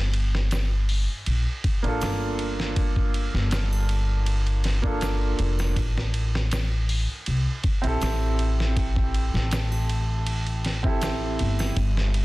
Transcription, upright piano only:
0, 0, Header, 1, 2, 480
1, 0, Start_track
1, 0, Tempo, 750000
1, 1773, Time_signature, 4, 2, 24, 8
1, 7834, End_track
2, 0, Start_track
2, 0, Title_t, "Upright piano"
2, 0, Program_c, 0, 0
2, 1168, Note_on_c, 0, 58, 83
2, 1179, Note_on_c, 0, 62, 79
2, 1190, Note_on_c, 0, 65, 81
2, 1201, Note_on_c, 0, 69, 89
2, 3063, Note_off_c, 0, 58, 0
2, 3069, Note_off_c, 0, 62, 0
2, 3074, Note_off_c, 0, 65, 0
2, 3080, Note_off_c, 0, 69, 0
2, 3085, Note_on_c, 0, 58, 75
2, 3096, Note_on_c, 0, 62, 70
2, 3107, Note_on_c, 0, 65, 66
2, 3116, Note_on_c, 0, 69, 83
2, 3672, Note_off_c, 0, 58, 0
2, 3678, Note_off_c, 0, 62, 0
2, 3683, Note_off_c, 0, 65, 0
2, 3688, Note_off_c, 0, 69, 0
2, 5003, Note_on_c, 0, 60, 87
2, 5014, Note_on_c, 0, 64, 76
2, 5026, Note_on_c, 0, 67, 74
2, 5037, Note_on_c, 0, 69, 94
2, 6901, Note_off_c, 0, 60, 0
2, 6906, Note_off_c, 0, 64, 0
2, 6913, Note_off_c, 0, 67, 0
2, 6918, Note_off_c, 0, 69, 0
2, 6931, Note_on_c, 0, 60, 70
2, 6942, Note_on_c, 0, 64, 71
2, 6953, Note_on_c, 0, 67, 63
2, 6962, Note_on_c, 0, 69, 80
2, 7515, Note_off_c, 0, 60, 0
2, 7521, Note_off_c, 0, 64, 0
2, 7526, Note_off_c, 0, 67, 0
2, 7531, Note_off_c, 0, 69, 0
2, 7834, End_track
0, 0, End_of_file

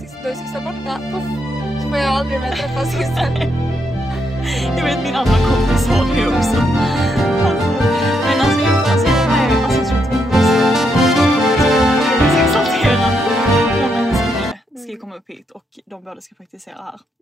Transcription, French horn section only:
0, 0, Header, 1, 2, 480
1, 0, Start_track
1, 0, Tempo, 424028
1, 136, Time_signature, 6, 3, 24, 8
1, 3973, Tempo, 432588
1, 7333, Tempo, 419874
1, 14053, Tempo, 426743
1, 16413, End_track
2, 0, Start_track
2, 0, Title_t, "French horn section"
2, 0, Program_c, 0, 60
2, 5172, Note_on_c, 0, 65, 66
2, 5631, Note_off_c, 0, 65, 0
2, 5664, Note_on_c, 0, 67, 65
2, 5775, Note_off_c, 0, 67, 0
2, 5908, Note_on_c, 0, 69, 89
2, 6376, Note_off_c, 0, 69, 0
2, 6377, Note_on_c, 0, 70, 88
2, 6609, Note_on_c, 0, 72, 83
2, 6614, Note_off_c, 0, 70, 0
2, 6844, Note_on_c, 0, 74, 80
2, 6849, Note_off_c, 0, 72, 0
2, 7087, Note_on_c, 0, 69, 88
2, 7089, Note_off_c, 0, 74, 0
2, 7327, Note_on_c, 0, 70, 90
2, 7328, Note_off_c, 0, 69, 0
2, 7571, Note_off_c, 0, 70, 0
2, 7584, Note_on_c, 0, 69, 87
2, 7793, Note_on_c, 0, 67, 93
2, 7816, Note_off_c, 0, 69, 0
2, 8008, Note_off_c, 0, 67, 0
2, 8022, Note_on_c, 0, 67, 100
2, 8511, Note_off_c, 0, 67, 0
2, 8521, Note_on_c, 0, 69, 86
2, 8766, Note_on_c, 0, 70, 105
2, 8771, Note_off_c, 0, 69, 0
2, 9231, Note_on_c, 0, 72, 104
2, 9246, Note_off_c, 0, 70, 0
2, 9476, Note_on_c, 0, 74, 105
2, 9487, Note_off_c, 0, 72, 0
2, 9712, Note_on_c, 0, 76, 106
2, 9725, Note_off_c, 0, 74, 0
2, 9957, Note_on_c, 0, 70, 118
2, 9968, Note_off_c, 0, 76, 0
2, 10211, Note_on_c, 0, 72, 110
2, 10212, Note_off_c, 0, 70, 0
2, 10457, Note_on_c, 0, 70, 113
2, 10460, Note_off_c, 0, 72, 0
2, 10686, Note_on_c, 0, 69, 110
2, 10698, Note_off_c, 0, 70, 0
2, 10924, Note_on_c, 0, 67, 112
2, 10937, Note_off_c, 0, 69, 0
2, 11170, Note_off_c, 0, 67, 0
2, 11635, Note_on_c, 0, 69, 113
2, 12092, Note_off_c, 0, 69, 0
2, 12127, Note_on_c, 0, 70, 118
2, 12372, Note_off_c, 0, 70, 0
2, 12382, Note_on_c, 0, 72, 121
2, 12615, Note_off_c, 0, 72, 0
2, 12625, Note_on_c, 0, 74, 127
2, 12861, Note_off_c, 0, 74, 0
2, 12861, Note_on_c, 0, 69, 127
2, 13095, Note_off_c, 0, 69, 0
2, 13108, Note_on_c, 0, 69, 127
2, 13570, Note_off_c, 0, 69, 0
2, 13581, Note_on_c, 0, 70, 124
2, 13816, Note_off_c, 0, 70, 0
2, 13819, Note_on_c, 0, 64, 121
2, 14294, Note_off_c, 0, 64, 0
2, 14294, Note_on_c, 0, 66, 100
2, 14530, Note_off_c, 0, 66, 0
2, 14549, Note_on_c, 0, 67, 108
2, 15005, Note_off_c, 0, 67, 0
2, 15008, Note_on_c, 0, 69, 114
2, 15245, Note_off_c, 0, 69, 0
2, 15249, Note_on_c, 0, 70, 109
2, 15485, Note_off_c, 0, 70, 0
2, 15486, Note_on_c, 0, 67, 90
2, 15696, Note_off_c, 0, 67, 0
2, 15710, Note_on_c, 0, 67, 94
2, 15944, Note_on_c, 0, 65, 95
2, 15953, Note_off_c, 0, 67, 0
2, 16184, Note_on_c, 0, 64, 73
2, 16198, Note_off_c, 0, 65, 0
2, 16300, Note_off_c, 0, 64, 0
2, 16413, End_track
0, 0, End_of_file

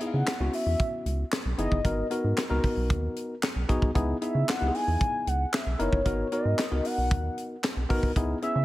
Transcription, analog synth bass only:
0, 0, Header, 1, 2, 480
1, 0, Start_track
1, 0, Tempo, 526316
1, 1685, Time_signature, 4, 2, 24, 8
1, 7882, End_track
2, 0, Start_track
2, 0, Title_t, "Analog synth bass"
2, 0, Program_c, 0, 38
2, 124, Note_on_c, 0, 49, 96
2, 209, Note_off_c, 0, 49, 0
2, 364, Note_on_c, 0, 37, 90
2, 448, Note_off_c, 0, 37, 0
2, 603, Note_on_c, 0, 40, 103
2, 688, Note_off_c, 0, 40, 0
2, 963, Note_on_c, 0, 37, 88
2, 1131, Note_off_c, 0, 37, 0
2, 1325, Note_on_c, 0, 35, 99
2, 1409, Note_off_c, 0, 35, 0
2, 1444, Note_on_c, 0, 30, 88
2, 1528, Note_off_c, 0, 30, 0
2, 1565, Note_on_c, 0, 31, 103
2, 1649, Note_off_c, 0, 31, 0
2, 1685, Note_on_c, 0, 32, 110
2, 1853, Note_off_c, 0, 32, 0
2, 2044, Note_on_c, 0, 44, 99
2, 2128, Note_off_c, 0, 44, 0
2, 2284, Note_on_c, 0, 37, 96
2, 2368, Note_off_c, 0, 37, 0
2, 2524, Note_on_c, 0, 35, 86
2, 2645, Note_on_c, 0, 39, 99
2, 2659, Note_off_c, 0, 35, 0
2, 2813, Note_off_c, 0, 39, 0
2, 3244, Note_on_c, 0, 35, 86
2, 3328, Note_off_c, 0, 35, 0
2, 3367, Note_on_c, 0, 35, 92
2, 3450, Note_off_c, 0, 35, 0
2, 3485, Note_on_c, 0, 36, 92
2, 3569, Note_off_c, 0, 36, 0
2, 3605, Note_on_c, 0, 37, 111
2, 3773, Note_off_c, 0, 37, 0
2, 3964, Note_on_c, 0, 49, 100
2, 4048, Note_off_c, 0, 49, 0
2, 4209, Note_on_c, 0, 37, 92
2, 4292, Note_off_c, 0, 37, 0
2, 4447, Note_on_c, 0, 40, 102
2, 4530, Note_off_c, 0, 40, 0
2, 4806, Note_on_c, 0, 37, 84
2, 4973, Note_off_c, 0, 37, 0
2, 5164, Note_on_c, 0, 35, 93
2, 5249, Note_off_c, 0, 35, 0
2, 5288, Note_on_c, 0, 30, 92
2, 5371, Note_off_c, 0, 30, 0
2, 5403, Note_on_c, 0, 31, 96
2, 5488, Note_off_c, 0, 31, 0
2, 5523, Note_on_c, 0, 32, 106
2, 5692, Note_off_c, 0, 32, 0
2, 5883, Note_on_c, 0, 44, 102
2, 5968, Note_off_c, 0, 44, 0
2, 6124, Note_on_c, 0, 37, 93
2, 6209, Note_off_c, 0, 37, 0
2, 6364, Note_on_c, 0, 35, 91
2, 6485, Note_on_c, 0, 39, 95
2, 6499, Note_off_c, 0, 35, 0
2, 6653, Note_off_c, 0, 39, 0
2, 7081, Note_on_c, 0, 35, 85
2, 7166, Note_off_c, 0, 35, 0
2, 7206, Note_on_c, 0, 35, 81
2, 7289, Note_off_c, 0, 35, 0
2, 7322, Note_on_c, 0, 36, 88
2, 7407, Note_off_c, 0, 36, 0
2, 7442, Note_on_c, 0, 37, 95
2, 7611, Note_off_c, 0, 37, 0
2, 7801, Note_on_c, 0, 49, 103
2, 7882, Note_off_c, 0, 49, 0
2, 7882, End_track
0, 0, End_of_file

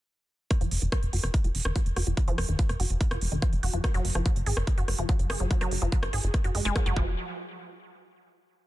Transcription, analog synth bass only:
0, 0, Header, 1, 2, 480
1, 0, Start_track
1, 0, Tempo, 416667
1, 583, Time_signature, 4, 2, 24, 8
1, 9984, End_track
2, 0, Start_track
2, 0, Title_t, "Analog synth bass"
2, 0, Program_c, 0, 38
2, 703, Note_on_c, 0, 29, 87
2, 777, Note_off_c, 0, 29, 0
2, 823, Note_on_c, 0, 29, 99
2, 897, Note_off_c, 0, 29, 0
2, 943, Note_on_c, 0, 29, 88
2, 1017, Note_off_c, 0, 29, 0
2, 1183, Note_on_c, 0, 29, 88
2, 1257, Note_off_c, 0, 29, 0
2, 1303, Note_on_c, 0, 30, 100
2, 1377, Note_off_c, 0, 30, 0
2, 1423, Note_on_c, 0, 29, 95
2, 1497, Note_off_c, 0, 29, 0
2, 1663, Note_on_c, 0, 29, 90
2, 1737, Note_off_c, 0, 29, 0
2, 1783, Note_on_c, 0, 29, 101
2, 1857, Note_off_c, 0, 29, 0
2, 1903, Note_on_c, 0, 29, 93
2, 1977, Note_off_c, 0, 29, 0
2, 2143, Note_on_c, 0, 29, 85
2, 2217, Note_off_c, 0, 29, 0
2, 2263, Note_on_c, 0, 29, 94
2, 2337, Note_off_c, 0, 29, 0
2, 2383, Note_on_c, 0, 29, 93
2, 2457, Note_off_c, 0, 29, 0
2, 2623, Note_on_c, 0, 29, 86
2, 2697, Note_off_c, 0, 29, 0
2, 2742, Note_on_c, 0, 29, 97
2, 2817, Note_off_c, 0, 29, 0
2, 2863, Note_on_c, 0, 29, 86
2, 2937, Note_off_c, 0, 29, 0
2, 3103, Note_on_c, 0, 29, 86
2, 3177, Note_off_c, 0, 29, 0
2, 3223, Note_on_c, 0, 30, 103
2, 3297, Note_off_c, 0, 30, 0
2, 3343, Note_on_c, 0, 29, 94
2, 3417, Note_off_c, 0, 29, 0
2, 3583, Note_on_c, 0, 29, 89
2, 3657, Note_off_c, 0, 29, 0
2, 3703, Note_on_c, 0, 29, 99
2, 3777, Note_off_c, 0, 29, 0
2, 3823, Note_on_c, 0, 29, 91
2, 3897, Note_off_c, 0, 29, 0
2, 4063, Note_on_c, 0, 29, 89
2, 4137, Note_off_c, 0, 29, 0
2, 4183, Note_on_c, 0, 29, 96
2, 4257, Note_off_c, 0, 29, 0
2, 4303, Note_on_c, 0, 29, 89
2, 4377, Note_off_c, 0, 29, 0
2, 4543, Note_on_c, 0, 30, 90
2, 4617, Note_off_c, 0, 30, 0
2, 4663, Note_on_c, 0, 30, 100
2, 4737, Note_off_c, 0, 30, 0
2, 4783, Note_on_c, 0, 30, 90
2, 4857, Note_off_c, 0, 30, 0
2, 5023, Note_on_c, 0, 30, 87
2, 5097, Note_off_c, 0, 30, 0
2, 5143, Note_on_c, 0, 32, 98
2, 5217, Note_off_c, 0, 32, 0
2, 5263, Note_on_c, 0, 30, 92
2, 5337, Note_off_c, 0, 30, 0
2, 5503, Note_on_c, 0, 30, 89
2, 5577, Note_off_c, 0, 30, 0
2, 5623, Note_on_c, 0, 30, 97
2, 5697, Note_off_c, 0, 30, 0
2, 5743, Note_on_c, 0, 30, 94
2, 5817, Note_off_c, 0, 30, 0
2, 5983, Note_on_c, 0, 30, 88
2, 6057, Note_off_c, 0, 30, 0
2, 6103, Note_on_c, 0, 30, 97
2, 6177, Note_off_c, 0, 30, 0
2, 6223, Note_on_c, 0, 30, 92
2, 6297, Note_off_c, 0, 30, 0
2, 6463, Note_on_c, 0, 30, 88
2, 6537, Note_off_c, 0, 30, 0
2, 6583, Note_on_c, 0, 30, 105
2, 6657, Note_off_c, 0, 30, 0
2, 6703, Note_on_c, 0, 30, 90
2, 6777, Note_off_c, 0, 30, 0
2, 6943, Note_on_c, 0, 30, 84
2, 7017, Note_off_c, 0, 30, 0
2, 7063, Note_on_c, 0, 32, 97
2, 7137, Note_off_c, 0, 32, 0
2, 7183, Note_on_c, 0, 30, 93
2, 7257, Note_off_c, 0, 30, 0
2, 7423, Note_on_c, 0, 30, 87
2, 7497, Note_off_c, 0, 30, 0
2, 7543, Note_on_c, 0, 30, 102
2, 7617, Note_off_c, 0, 30, 0
2, 7663, Note_on_c, 0, 30, 92
2, 7737, Note_off_c, 0, 30, 0
2, 7903, Note_on_c, 0, 30, 91
2, 7977, Note_off_c, 0, 30, 0
2, 8023, Note_on_c, 0, 29, 92
2, 8246, Note_off_c, 0, 29, 0
2, 9984, End_track
0, 0, End_of_file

